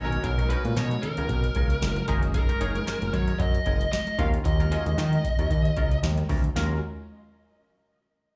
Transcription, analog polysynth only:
0.00 0.41 C#4 medium
0.00 0.41 D#4 medium
0.00 0.41 F#4 medium
0.05 0.45 A#4 medium
0.51 0.94 C#4 medium
0.51 0.94 D#4 medium
0.51 0.94 F#4 medium
0.51 0.94 A#4 medium
2.08 2.51 C#4 medium
2.08 2.51 D#4 medium
2.08 2.52 G#4 medium
2.08 2.52 A#4 loud
2.60 3.04 C#4 medium
2.60 3.04 D#4 medium
2.60 3.04 G#4 medium
2.60 3.05 C#5 medium
4.18 4.62 C#4 medium
4.18 4.62 F4 medium
4.18 4.62 F#4 medium
4.18 4.62 A#4 medium
4.71 5.15 C#4 medium
4.71 5.15 F4 medium
4.71 5.15 F#4 medium
4.71 5.15 G#4 medium
6.56 6.80 C#4 medium
6.56 6.80 F4 medium
6.56 6.80 F#4 medium
6.56 6.80 A#4 loud

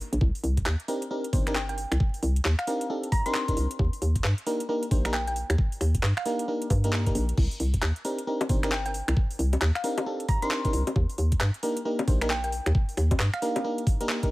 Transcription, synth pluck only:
1.55 1.64 G5 medium
1.69 1.75 G5 medium
2.59 2.90 F5 medium
3.12 3.23 A#5 medium
3.26 3.71 C6 medium
5.14 5.22 G5 medium
5.28 5.33 G5 medium
6.17 6.48 F5 medium
8.72 8.81 G5 medium
8.86 8.91 G5 medium
9.75 10.06 F5 medium
10.29 10.40 A#5 medium
10.42 10.87 C6 medium
12.30 12.39 G5 medium
12.44 12.50 G5 medium
13.34 13.64 F5 medium

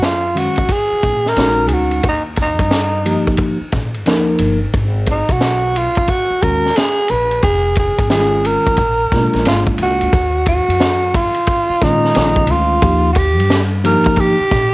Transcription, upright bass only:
0.00 0.46 F#2 medium
0.91 muted upright bass stroke soft
1.03 1.31 A#2 medium
1.37 1.70 A#1 medium
1.70 1.98 D2 medium
2.04 2.59 D#2 loud
2.59 3.15 G2 medium
3.61 muted upright bass stroke soft
3.73 4.07 A#2 medium
4.07 4.35 D#2 medium
4.39 4.68 G1 medium
4.74 5.20 G#1 loud
5.29 5.85 B1 medium
6.30 muted upright bass stroke soft
6.43 6.71 D#2 medium
7.10 7.38 A#1 medium
7.43 7.89 F1 medium
7.98 8.55 G#1 medium
8.78 9.06 A#1 medium
9.12 9.30 B1 medium
9.34 9.44 A#1 medium
9.45 9.64 G#1 medium
9.79 9.97 C#2 medium
10.02 10.11 D2 medium
10.13 10.59 D#2 medium
10.68 11.24 F#2 medium
11.70 muted upright bass stroke soft
11.82 12.10 A#2 medium
12.15 12.49 A#1 medium
12.49 12.77 D2 medium
12.82 13.39 D#2 loud
13.39 13.95 G2 medium
14.40 muted upright bass stroke soft
14.52 14.73 A#2 medium

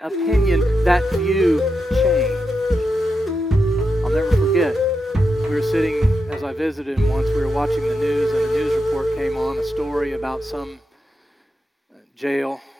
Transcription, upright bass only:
0.33 0.97 A1 medium
1.12 1.76 E2 medium
1.91 2.55 A1 medium
2.70 3.35 E2 medium
3.51 4.15 A1 medium
4.31 4.98 E2 medium
5.15 5.85 A1 medium
6.03 6.79 E2 medium
6.97 10.64 A1 medium

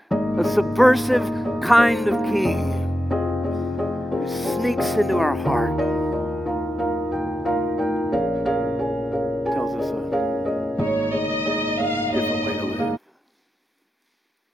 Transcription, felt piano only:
0.11 2.41 G#1 medium
0.11 2.41 G#2 medium
0.11 0.41 A#3 medium
0.11 0.41 D#4 medium
0.11 0.42 G#4 medium
0.11 0.42 D#5 medium
0.43 0.74 A#3 medium
0.43 0.75 D#4 medium
0.43 0.75 G#4 medium
0.43 0.75 D#5 medium
0.77 1.08 A#3 medium
0.77 1.08 D#4 soft
0.77 1.08 G#4 medium
0.77 1.09 F5 medium
1.11 1.41 A#3 medium
1.11 1.42 D#4 medium
1.11 1.42 G#4 medium
1.11 1.42 D#5 medium
1.44 1.75 A#3 medium
1.44 1.75 D#4 medium
1.44 1.75 G#4 medium
1.44 1.76 D#5 medium
1.77 2.08 A#3 medium
1.77 2.08 D#4 medium
1.77 2.08 G#4 medium
1.77 2.09 C5 medium
2.10 2.41 A#3 medium
2.10 2.42 D#4 medium
2.10 2.42 G#4 medium
2.10 2.42 F5 medium
2.45 5.08 F1 medium
2.45 5.08 F2 medium
2.45 3.06 C4 medium
2.45 3.06 F4 medium
2.45 3.06 G#4 medium
2.45 3.06 D#5 medium
3.11 3.42 C4 medium
3.11 3.42 F4 medium
3.11 3.42 G#4 medium
3.11 3.42 D#5 medium
3.44 3.75 C4 medium
3.44 3.75 F4 medium
3.44 3.75 G#4 medium
3.44 3.75 D#5 medium
3.78 4.09 C4 medium
3.78 4.09 F4 medium
3.78 4.09 G#4 medium
3.78 4.09 D#5 medium
4.11 4.42 C4 medium
4.11 4.42 F4 medium
4.11 4.42 G#4 medium
4.11 4.42 A#4 medium
4.44 4.75 C4 medium
4.44 4.75 F4 medium
4.44 4.76 G#4 medium
4.44 4.76 C5 medium
4.44 4.76 G#5 soft
4.77 5.08 C4 medium
4.77 5.09 F4 medium
4.77 5.09 G#4 medium
4.77 5.09 D#5 medium
4.77 5.09 F5 medium
5.11 5.42 C4 medium
5.11 5.42 F4 medium
5.11 5.42 G#4 medium
5.11 5.43 D#5 medium
5.45 8.08 D#2 medium
5.45 8.08 D#3 medium
5.45 5.76 D#4 medium
5.45 5.76 F4 medium
5.45 5.76 A#4 medium
5.45 5.76 F5 medium
5.78 6.09 D#4 medium
5.78 6.09 F4 medium
5.78 6.09 A#4 medium
5.78 6.09 D#5 loud
6.12 6.42 D#4 medium
6.12 6.43 F4 medium
6.12 6.43 A#4 soft
6.12 6.43 D#5 medium
6.45 6.76 D#4 medium
6.45 6.76 F4 medium
6.45 6.76 A#4 medium
6.45 6.76 F5 medium
6.78 7.09 D#4 medium
6.78 7.09 F4 medium
6.78 7.09 A#4 medium
6.78 7.10 F5 medium
7.11 7.42 D#4 medium
7.11 7.42 F4 medium
7.11 7.43 A#4 medium
7.11 7.43 G5 medium
7.45 7.76 D#4 medium
7.45 7.76 F4 medium
7.45 7.76 A#4 medium
7.45 7.76 F5 medium
7.78 8.09 D#4 medium
7.78 8.09 F4 medium
7.78 8.09 A#4 medium
7.78 8.09 G5 medium
8.12 10.75 A#1 medium
8.12 10.75 A#2 medium
8.12 8.43 C#4 medium
8.12 8.43 G#4 medium
8.12 8.43 A#4 medium
8.12 8.43 F5 medium
8.45 8.76 C#4 medium
8.45 8.76 G#4 medium
8.45 8.76 A#4 medium
8.45 8.76 F5 loud
8.79 9.09 C#4 medium
8.79 9.10 G#4 medium
8.79 9.10 A#4 soft
8.79 9.10 G#5 medium
9.12 9.43 C#4 medium
9.12 9.43 G#4 medium
9.12 9.43 A#4 medium
9.12 9.43 F5 medium
9.45 9.76 C#4 medium
9.45 9.76 G#4 medium
9.45 9.76 A#4 medium
9.45 9.76 G#5 medium
9.78 10.09 C#4 medium
9.78 10.09 G#4 medium
9.78 10.10 A#4 medium
9.78 10.10 D#5 medium
10.12 10.43 C#4 medium
10.12 10.43 G#4 medium
10.12 10.43 A#4 medium
10.12 10.43 F5 medium
10.45 10.76 C#4 medium
10.45 10.76 G#4 medium
10.45 10.76 A#4 medium
10.45 10.76 D#5 medium
10.78 12.98 G#1 soft
10.78 12.98 G#2 soft
10.78 11.09 A#3 medium
10.78 11.09 D#4 medium
10.78 11.10 G#4 medium
10.78 11.10 D#5 medium
11.12 11.43 A#3 medium
11.12 11.43 D#4 medium
11.12 11.43 G#4 medium
11.12 11.43 C#5 medium
11.45 11.76 A#3 medium
11.45 11.76 D#4 medium
11.45 11.76 G#4 medium
11.45 11.77 D#5 medium
11.79 12.09 A#3 medium
11.79 12.10 D#4 medium
11.79 12.10 G#4 soft
11.79 12.10 D#5 medium
12.12 12.43 A#3 medium
12.12 12.43 D#4 medium
12.12 12.43 G#4 medium
12.12 12.43 C#5 medium
12.46 12.76 A#3 medium
12.46 12.76 D#4 soft
12.46 12.77 G#4 soft
12.46 12.77 D#5 medium
12.78 12.98 A#3 medium
12.78 12.98 D#4 medium
12.78 12.98 G#4 medium
12.78 12.98 F5 medium

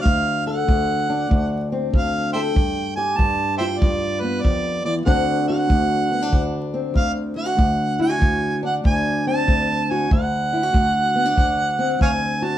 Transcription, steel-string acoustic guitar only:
0.00 0.66 D2 medium
0.00 1.09 D4 medium
0.47 2.34 A4 medium
0.67 1.29 D2 medium
1.10 3.60 D4 medium
1.30 1.92 D2 medium
1.72 2.53 C4 soft
1.93 2.54 D2 medium
2.35 2.53 A4 medium
2.55 3.16 G2 medium
2.97 5.04 G4 medium
3.18 3.80 G2 medium
3.61 5.05 F4 medium
3.81 4.43 G2 medium
4.23 5.04 B3 medium
4.44 4.85 F2 medium
4.85 5.05 E2 medium
5.05 5.69 D2 medium
5.05 10.10 D3 medium
5.05 6.73 C4 medium
5.05 6.11 D4 medium
5.05 5.49 F#4 medium
5.49 7.36 F#4 medium
5.70 6.32 D2 medium
6.12 6.22 B3 medium
6.22 7.59 D4 soft
6.32 6.93 D2 medium
6.74 7.60 C4 soft
6.94 7.56 D2 medium
7.36 7.46 E4 medium
7.46 7.57 F#4 medium
7.57 8.19 D2 medium
8.00 8.09 E4 medium
8.09 9.89 F#4 medium
8.19 8.83 D2 medium
8.63 10.08 D4 medium
8.84 9.46 D2 medium
9.27 10.08 C4 medium
9.47 10.10 D2 medium
9.91 10.09 F#4 medium
10.11 10.72 D2 medium
10.53 10.63 E4 medium
10.63 12.41 F#4 medium
10.73 11.35 D2 medium
11.16 11.26 B3 medium
11.26 12.57 D4 soft
11.36 11.98 D2 medium
11.79 12.57 C4 medium
12.00 12.57 D2 medium
12.42 12.57 F#4 medium

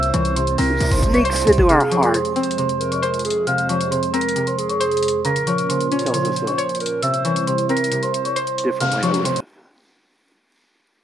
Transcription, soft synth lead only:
0.00 0.54 C5 loud
0.58 1.00 A#4 medium
1.02 1.65 C5 medium
1.69 2.32 G#4 loud
2.36 2.78 C5 medium
2.80 3.22 A#4 medium
3.25 3.46 G#4 medium
3.47 4.10 C5 loud
4.13 4.55 A#4 medium
4.58 5.21 G#4 medium
5.25 5.87 A#4 loud
5.92 6.33 C#5 medium
6.36 6.78 C5 medium
6.81 7.02 A#4 medium
7.03 7.65 C5 loud
7.69 8.11 A#4 medium
8.14 8.76 C5 medium

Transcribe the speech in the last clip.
who sneaks into our heart, tells us a different way to live.